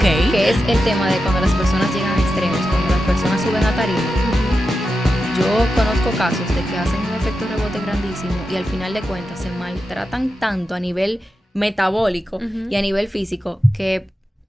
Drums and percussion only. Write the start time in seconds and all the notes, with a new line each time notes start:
0.02 kick, snare, open hi-hat
0.20 kick
0.38 snare
0.56 floor tom
0.74 kick, snare, crash, splash, shaker
0.92 shaker
1.10 snare, open hi-hat, shaker
1.27 kick, shaker
1.46 kick, snare, open hi-hat, shaker
1.63 kick, shaker
1.81 snare, open hi-hat, shaker
1.99 shaker
2.17 kick, snare, open hi-hat, shaker
2.36 shaker
2.53 snare, open hi-hat, shaker
2.72 kick, shaker
2.89 kick, snare, open hi-hat, shaker
3.08 kick, shaker
3.25 snare, open hi-hat, shaker
3.45 shaker
3.62 kick, snare, open hi-hat, shaker
3.81 shaker
3.97 snare, open hi-hat, shaker
4.16 kick, shaker
4.33 kick, snare, open hi-hat, shaker
4.52 kick, shaker
4.69 snare, open hi-hat, shaker
4.88 shaker
5.05 kick, snare, open hi-hat, shaker
5.23 shaker
5.41 snare, open hi-hat, shaker
5.59 kick, shaker
5.76 kick, snare, open hi-hat, shaker
5.95 kick, shaker
6.11 snare, shaker
6.30 snare, shaker
6.47 kick, snare, crash, shaker
6.66 shaker
6.85 kick, snare, open hi-hat, shaker
7.03 shaker
7.21 kick, snare, open hi-hat, shaker
7.39 shaker
7.58 kick, snare, open hi-hat, shaker
7.75 shaker
7.93 kick, snare, open hi-hat, shaker
8.11 shaker
8.30 kick, snare, open hi-hat, shaker
8.48 shaker
8.65 kick, snare, open hi-hat, shaker
8.83 shaker
9.02 kick, snare, open hi-hat, shaker
9.40 kick, snare, open hi-hat
9.76 kick, snare, open hi-hat
10.13 kick, snare, open hi-hat
10.49 kick, snare, open hi-hat
10.86 kick, snare, open hi-hat
11.22 kick, snare, open hi-hat
11.58 kick, snare, open hi-hat
11.95 kick, snare
12.13 snare